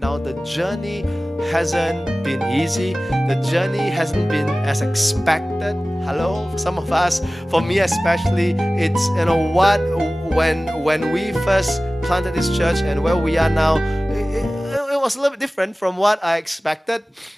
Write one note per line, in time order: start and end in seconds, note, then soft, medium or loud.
0.00 1.02 D#2 medium
0.00 0.63 C3 medium
0.00 0.69 A#3 medium
0.00 1.03 D4 medium
0.37 1.37 A#4 medium
0.70 2.05 A#3 medium
1.03 2.04 F2 medium
1.03 1.66 G3 medium
1.03 1.72 D4 medium
1.39 2.41 A#4 medium
1.72 3.08 D4 medium
1.72 1.88 G5 loud
1.88 2.06 F5 medium
2.06 3.07 G2 medium
2.06 2.69 C3 medium
2.06 2.74 A#3 medium
2.06 2.24 D#5 medium
2.25 2.42 C5 medium
2.41 3.43 A#4 medium
2.41 2.58 G5 loud
2.59 2.76 F5 medium
2.75 4.13 A#3 medium
2.75 2.93 D#5 medium
2.94 3.11 C5 medium
3.09 4.10 C3 medium
3.09 3.72 G3 medium
3.09 3.78 D4 medium
3.09 3.28 G5 medium
3.29 3.45 F5 medium
3.44 4.09 A#4 medium
3.44 3.63 D#5 medium
3.63 3.79 C5 medium
3.79 4.13 D4 medium
3.79 3.96 G5 medium
3.97 4.13 F5 medium
4.13 5.13 G#2 medium
4.13 4.75 G#2 medium
4.13 5.15 G#3 medium
4.13 4.80 C4 medium
4.13 5.15 F#4 medium
4.13 4.48 G#4 medium
4.13 4.30 D#5 medium
4.30 4.47 C5 loud
4.47 5.49 G#4 medium
4.47 6.49 D#5 loud
4.81 6.18 C4 medium
5.15 6.16 F2 medium
5.15 5.78 G#3 medium
5.15 5.83 F#4 medium
5.50 6.52 G#4 medium
5.85 8.21 F#4 medium
6.18 7.18 D#2 medium
6.18 6.80 G#2 medium
6.18 6.35 A#3 medium
6.35 6.87 C4 medium
6.53 8.21 G#4 medium
6.88 8.21 C4 medium
7.22 8.22 F2 medium
7.22 7.57 C3 medium
7.57 7.91 A#2 medium
7.91 8.25 G#2 medium
7.91 8.25 A#5 loud
8.24 9.24 G2 medium
8.24 8.87 G2 medium
8.24 8.93 B3 medium
8.24 8.58 F5 loud
8.59 9.61 G#4 medium
8.59 8.92 G5 medium
8.94 10.29 B3 medium
8.94 9.28 B5 medium
9.27 10.28 D#2 loud
9.27 9.90 G3 medium
9.27 9.96 F4 medium
9.27 9.62 G5 medium
9.62 10.65 G#4 medium
9.62 9.96 B4 loud
9.97 11.33 F4 medium
9.97 10.32 F5 loud
10.30 11.30 D2 medium
10.30 10.93 G2 medium
10.30 10.98 B3 medium
10.30 10.65 G5 medium
10.67 11.00 F5 medium
10.99 12.33 B3 medium
10.99 11.34 G4 loud
11.33 12.33 B1 medium
11.33 11.95 G3 medium
11.33 12.01 F4 medium
11.33 11.68 B4 medium
11.68 12.32 G#4 medium
11.68 12.01 F5 medium
12.02 12.32 F4 medium
12.02 12.36 B4 medium
12.36 13.36 C2 medium
12.36 12.98 C3 medium
12.36 13.39 G3 medium
12.36 13.04 A#3 medium
12.36 12.70 D4 medium
12.36 12.70 F4 loud
12.71 13.40 D4 medium
12.71 13.05 G4 medium
13.05 14.42 A#3 medium
13.05 13.40 A#4 medium
13.39 14.39 G1 loud
13.39 14.01 G3 medium
13.39 13.73 D4 medium
13.39 13.74 G4 medium
13.74 14.08 D4 medium
13.74 14.77 G4 loud
14.09 14.77 D4 medium
14.41 14.77 A#1 medium
14.41 14.77 C3 medium
14.41 14.77 A#3 medium